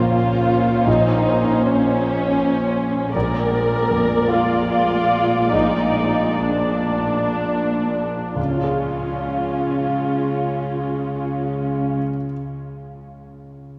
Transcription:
Already playing: A#1 F2 A#2 C#4 F4 C5
0.12 F4
0.87 A#1 D#4
1.63 C#4
3.15 A#1 A#2 G#3 A#4 D5
3.91 F2
4.32 F4
4.72 F4
5.53 A#1 D#4
6.40 D4
8.36 C#2 C#3 G#3 C#4 F4
8.43 C#3
8.50 C#4
8.58 F4
8.64 G#4
8.71 F5

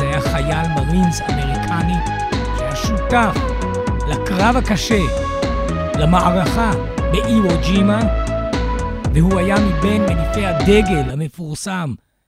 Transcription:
Already playing: C#3 G#3 C#4 E4 C#5
0.00 C#2
0.13 closed hi-hat
0.25 C#2 E5, kick, snare, closed hi-hat
0.38 closed hi-hat
0.51 F#1 G#5, closed hi-hat
0.64 closed hi-hat
0.77 G#1 D#4 F#4 B4, kick, closed hi-hat
0.90 closed hi-hat
1.03 G#1 G#5, closed hi-hat
1.16 closed hi-hat
1.29 G#1 F#5, kick, snare, closed hi-hat
1.42 closed hi-hat
1.54 G#2 G#5, closed hi-hat
1.68 closed hi-hat
1.80 G#1, kick, closed hi-hat
1.94 closed hi-hat
2.00 A5
2.06 G#1 G#5, closed hi-hat
2.20 closed hi-hat
2.32 G#1 B4, kick, snare, closed hi-hat
2.45 closed hi-hat
2.58 E1 D#5, closed hi-hat
2.71 closed hi-hat
2.84 F#1 A3 C#4 C#5, kick, closed hi-hat
2.97 closed hi-hat
3.10 F#1 C#5, closed hi-hat
3.23 closed hi-hat
3.36 F#1, kick, snare, closed hi-hat
3.48 B4, closed hi-hat
3.61 F#2 B4, closed hi-hat
3.74 closed hi-hat
3.87 G#1 G#3 D#4 B4, kick, closed hi-hat
4.00 closed hi-hat
4.13 G#1, closed hi-hat
4.26 closed hi-hat
4.39 G#1, kick, snare, closed hi-hat
4.52 closed hi-hat
4.65 F#1, closed hi-hat
4.78 closed hi-hat
4.91 E1 E3 B3 C#4 G#4 C#5, kick, closed hi-hat, crash
5.17 E1, closed hi-hat
5.42 E1, kick, snare, closed hi-hat
5.68 E2 D#5, closed hi-hat
5.94 E1 E5, kick, closed hi-hat
6.20 E1, closed hi-hat
6.46 E1 B4, kick, snare, closed hi-hat
6.72 G#1, closed hi-hat
6.98 A1 A3 C#5, kick, closed hi-hat
7.24 A1, closed hi-hat
7.49 A1, kick, snare, closed hi-hat
7.75 A2 D#5, closed hi-hat
8.01 A1 E5, kick, closed hi-hat
8.27 A1, closed hi-hat
8.53 A1 B4, kick, snare, closed hi-hat
8.79 E1, closed hi-hat
9.04 F#1 F#3 C#4 E4 A4, kick, closed hi-hat
9.31 F#1 C#5, closed hi-hat
9.56 F#1, kick, snare, closed hi-hat
9.82 F#2, closed hi-hat
10.08 F#1 E5, kick, closed hi-hat
10.34 F#1, closed hi-hat
10.60 F#1 F#5, kick, snare, closed hi-hat
10.86 B1, closed hi-hat

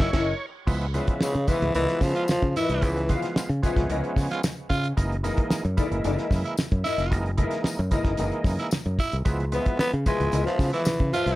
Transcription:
Already playing: C#5
0.00 F#1 E4 A#4 D#5, kick, snare
0.13 F#1 E4 A#4 D#5, kick, snare, crash
0.67 C#2 F3 G#3 B3 E4, kick, crash, tambourine, muted conga
0.82 closed hi-hat, muted conga
0.94 C#3 F3 G#3 B3 E4 F4 B4 E5, closed hi-hat, tambourine, high conga
1.07 kick, closed hi-hat
1.21 C#3, muted fingered electric bass stroke, snare, tambourine
1.34 C#3, closed hi-hat, muted conga
1.48 E3 F3 G#3 B3 E4 F4 B4 E5, kick, closed hi-hat, tambourine, high conga
1.62 C#2, closed hi-hat, low conga
1.75 C#2 E3 F4 B4 E5, closed hi-hat, tambourine, muted conga, high conga
1.88 snare, closed hi-hat
2.01 C#3 F3, kick, snare, open hi-hat, tambourine, high conga
2.15 F4, closed hi-hat
2.28 F3, snare, tambourine, muted conga, high conga
2.42 C#3, kick, closed hi-hat, muted conga
2.49 F3
2.56 E3 E4 F4 B4 E5, snare, closed hi-hat, tambourine, low conga
2.69 C2, closed hi-hat
2.82 C#2 F3 G#3 B3 E4, kick, closed hi-hat, tambourine
2.97 closed hi-hat
3.09 F3 G#3 B3 F4 B4 F5, kick, closed hi-hat, tambourine, high conga
3.22 snare, closed hi-hat
3.36 muted fingered electric bass stroke, snare, tambourine, muted conga
3.49 C#3, closed hi-hat
3.63 F3 G#3 B3 C#4 F4 B4 E5, kick, closed hi-hat, tambourine, high conga
3.76 C#2, kick, snare, closed hi-hat, low conga
3.90 C#2 F4 B4 E5, closed hi-hat, muted conga, high conga
4.04 closed hi-hat, muted conga
4.16 C#3, kick, snare, open hi-hat, tambourine, high conga
4.31 F4, snare, closed hi-hat
4.43 snare, tambourine, high conga
4.57 closed hi-hat
4.70 C#3 F4, kick, closed hi-hat, tambourine, low conga
4.84 closed hi-hat
4.97 F#1 E3 G#3 A#3 D#4, kick, closed hi-hat, tambourine, muted conga
5.12 closed hi-hat
5.24 E3 G#3 A#3 D#4 E4 A#4 D#5, closed hi-hat, tambourine, high conga
5.37 kick, closed hi-hat
5.50 muted fingered electric bass stroke, snare, tambourine, muted conga
5.65 F#2, closed hi-hat, muted conga
5.77 E3 G#3 A#3 E4 A#4 D#5, kick, closed hi-hat, tambourine, high conga
5.91 F#1, closed hi-hat, low conga
6.04 F#1 E4 A#4 D#5, closed hi-hat, tambourine, high conga
6.18 snare, closed hi-hat, muted conga
6.31 F#2, kick, snare, open hi-hat, tambourine, high conga
6.45 E4, closed hi-hat
6.57 snare, tambourine, high conga
6.71 F#2, kick, closed hi-hat, muted conga
6.84 E4 A#4 D#5, snare, closed hi-hat, tambourine, low conga
6.98 F1, closed hi-hat
7.11 F#1 E3 G#3 A#3 D#4, kick, closed hi-hat, tambourine
7.26 closed hi-hat
7.37 E3 G#3 A3 D#4 E4 A#4 E5, kick, closed hi-hat, high conga
7.44 A#3
7.51 snare, closed hi-hat
7.64 muted fingered electric bass stroke, snare, tambourine, muted conga
7.78 F#2, closed hi-hat, muted conga
7.91 E3 G#3 A#3 D#4 E4 A#4 D#5, kick, closed hi-hat, tambourine, high conga, low conga
8.04 F#1, kick, snare, closed hi-hat, low conga
8.17 F#1 E4 A#4 D#5, closed hi-hat, tambourine, muted conga, high conga
8.32 closed hi-hat, muted conga
8.44 F#2, kick, snare, open hi-hat, tambourine, high conga
8.59 E4, snare, closed hi-hat
8.71 snare, tambourine, high conga
8.85 F#2, closed hi-hat
8.99 E4, kick, closed hi-hat, tambourine, low conga
9.12 C2, closed hi-hat
9.25 C#2 F3 G#3 B3 E4, kick, closed hi-hat, tambourine, muted conga
9.40 closed hi-hat, muted conga
9.52 F3 G#3 B3 E4 F4 B4 E5, closed hi-hat, tambourine, high conga
9.66 kick, closed hi-hat
9.79 B3, muted fingered electric bass stroke, snare, tambourine
9.93 C#3, closed hi-hat
10.06 F3 G#3 B3 E4 F4 B4 E5, kick, closed hi-hat, tambourine, high conga
10.20 C#2, closed hi-hat, low conga
10.32 C#2 F4 B4 E5, closed hi-hat, tambourine, muted conga, high conga
10.46 F3, snare, closed hi-hat, muted conga
10.59 C#3, kick, snare, open hi-hat, tambourine, high conga
10.73 E3 E4, closed hi-hat
10.85 snare, tambourine, muted conga, high conga
10.99 C#3, kick, closed hi-hat
11.13 F3 F4 B4 E5, snare, closed hi-hat, tambourine, low conga
11.26 C2, closed hi-hat

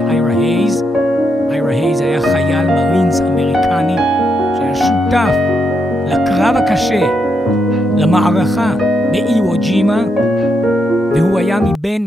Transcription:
Already playing: A#2 C#4 D#5
0.11 A#3
0.34 F4
0.56 C#4
0.75 A#3
0.95 C#4 C#5
1.17 D#4
1.39 C#4
1.62 A#3
1.83 F4
2.04 A#4
2.23 F#2 D#5
2.49 C#4
2.68 A#3 F5
2.91 F#4
3.13 C#4
3.35 A#3
3.54 C#4 F#5
3.78 D#4
3.97 C#4 G#5
4.19 A#3
4.39 F#4
4.61 C#4
4.81 F#2 F#5
5.06 A#3
5.25 C#3 D#5
5.49 F#4
5.70 C#4
5.91 A#3
6.11 C#4 F5
6.36 D#4
6.56 C#4 F#5
6.81 A#3
7.02 F#4 B4
7.24 C#4
7.46 G#2
7.68 B3
7.90 G#3
8.11 D#4
8.36 B3
8.59 G#3
8.79 B3 D#5
9.03 C#4
9.25 B3
9.50 G#3
9.73 D#4
9.95 G#4
10.16 A#2 C#5
10.43 C#4
10.63 A#3 A#4
10.89 F4
11.11 C#4 G#4
11.37 A#3
11.60 D#2 G4

